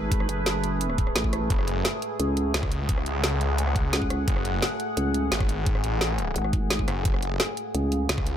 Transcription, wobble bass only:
Already playing: G#1
0.29 F#1
1.16 A1
2.20 C#2
3.93 C#2
4.97 C#2
6.36 G#1
7.75 C#2

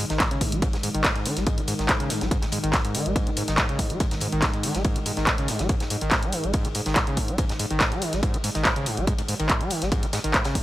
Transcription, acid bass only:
0.10 D#3
0.20 G#2
0.31 C#3
0.41 G#2
0.52 G#3
0.62 G#2
0.73 G#2
0.83 G#2
0.94 D#3
1.05 G#2
1.16 G#2
1.26 D#3
1.37 G#3
1.47 G#2
1.58 G#3
1.68 G#2
1.79 D#3
1.89 G#2
2.00 C#3
2.10 G#2
2.21 G#3
2.31 G#2
2.42 G#2
2.52 G#2
2.63 D#3
2.73 G#2
2.85 G#2
2.95 D#3
3.06 G#3
3.16 G#2
3.27 G#3
3.37 G#2
3.48 D#3
3.58 G#2
3.69 C#3
3.79 G#2
3.90 G#3
4.00 G#2
4.11 G#2
4.21 G#2
4.33 D#3
4.43 G#2
4.54 G#2
4.64 D#3
4.75 G#3
4.85 G#2
4.96 G#3
5.06 G#2
5.17 D#3
5.27 G#2
5.38 C#3
5.48 G#2
5.59 G#3
5.69 G#2
5.81 G#2
5.91 G#2
6.02 D#3
6.12 G#2
6.23 G#3
6.33 D#3
6.44 G#3
6.54 G#2
6.65 G#3
6.75 G#2
6.86 D#3
6.96 G#2
7.07 C#3
7.17 G#2
7.28 G#3
7.39 G#2
7.50 G#2
7.60 G#2
7.71 D#3
7.81 G#2
7.92 G#3
8.02 D#3
8.13 G#3
8.23 G#2
8.34 G#3
8.44 G#2
8.55 D#3
8.65 G#2
8.76 C#3
8.86 G#2
8.97 G#3
9.07 G#2
9.18 G#2
9.29 G#2
9.40 D#3
9.50 G#2
9.61 G#3
9.71 D#3
9.82 G#3
9.92 G#2
10.03 G#3
10.13 G#2
10.24 D#3
10.34 G#2
10.45 C#3
10.55 G#2

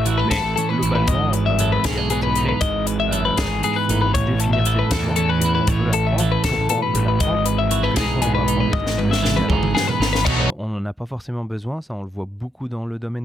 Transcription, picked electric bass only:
Already playing: A1
0.31 A1
0.83 A1
1.08 G#1
1.85 B1
2.61 G#1
3.38 G#1
3.89 G#1
4.15 A1
4.92 E2
5.68 A1
6.44 A1
6.94 A1
7.20 G#1
7.97 B1
8.73 G#1
9.50 G#1
10.00 G#1
10.26 B1

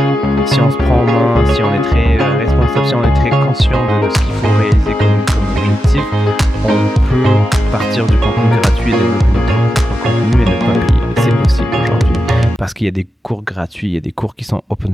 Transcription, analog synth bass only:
Already playing: C#3
0.23 C#2
0.51 C#3
0.79 C#2
1.07 C#3
1.35 C#2
1.63 C#3
1.92 C#2
2.06 C#2
2.20 C#3
2.48 C#2
2.76 C#3
3.04 C#2
3.32 C#3
3.60 G#1
3.88 G#2
4.16 G#1
4.30 G#1
4.44 G#2
4.72 G#1
5.00 G#2
5.28 G#1
5.56 G#2
5.84 G#1
6.12 G#2
6.40 G#1
6.55 G#1
6.69 G#2
6.96 G#1
7.25 G#2
7.53 G#1
7.81 G#2
8.09 A#1
8.37 A#2
8.64 A#1
8.79 A#1
8.93 A#2
9.20 A#1
9.49 A#2
9.77 A#1
10.05 A#2
10.33 A#1
10.61 A#2
10.89 A#1
11.03 A#1
11.17 A#2
11.45 A#1
11.73 A#2
12.01 A#1
12.29 A#2

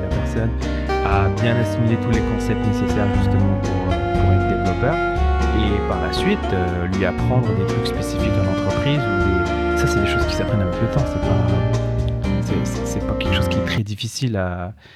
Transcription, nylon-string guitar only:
0.11 C3 D#3 A#3
0.62 D#3 A#3 D4
1.12 G2
1.38 D#3 A#3
2.12 G#3 B3 F#4 A#4
2.88 F3 B3 C#4
3.13 G2
3.63 F3 B3 C#4
4.14 F#2 F3 A#3 C#4
4.65 F3 A#3 C#4
5.15 C#3
5.39 F3 A#3 C#4
6.17 D3 A#3 C4 F#4
6.92 A#3 C4 F#4
7.18 D3
7.69 A#3 C4 F#4
8.19 G2 F3 A#3 D4
8.70 F3 A#3 D4
9.21 D3
9.45 F3 A#3 D4
9.97 D#3 G#3 C4
10.22 F2
10.72 D#3 G#3 C4
11.22 A#2 G#3 D4 G4
11.48 G#3 D4 G4
12.23 A#2 G3 C4 D4
12.48 G3 C4 D4
13.25 F3 G3 C4 D4

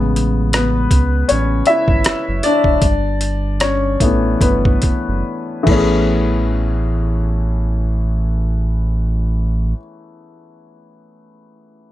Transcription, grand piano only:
Already playing: C#3 G#3 B3
0.54 B3 B4
1.28 C#4 C#5
1.67 E4 E5
2.44 D4 D5
3.61 C#4 C#5
4.01 E3 A3 B3
4.41 B3 B4
5.63 E3 A3
5.68 B3 C#4
5.73 G#4

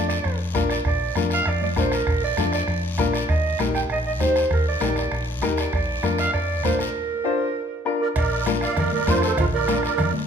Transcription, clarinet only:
0.09 D5
0.71 D5
0.87 D5
1.34 F5
1.48 D5
1.63 D5
1.80 C5
1.94 A#4
2.24 D5
2.54 D5
3.14 D5
3.30 D#5
3.75 G5
3.92 D#5
4.06 D#5
4.22 C5
4.53 A#4
4.68 D5
4.98 D5
5.61 D5
5.75 D5
6.20 F5
6.33 D5
6.65 C5
6.80 A#4
8.01 A#4
8.18 A#4
8.63 D5
8.79 A#4
8.94 A#4
9.09 F4
9.25 A4
9.40 F4
9.55 A#4
9.86 A#4

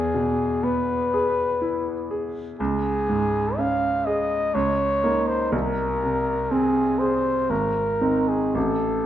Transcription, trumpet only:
Already playing: G#4
0.63 B4
2.59 G#4
3.57 F5
4.05 D#5
4.55 C#5
5.28 C5
5.54 A#4
6.52 G#4
6.99 C5
7.50 A#4
8.28 G#4
8.56 A4

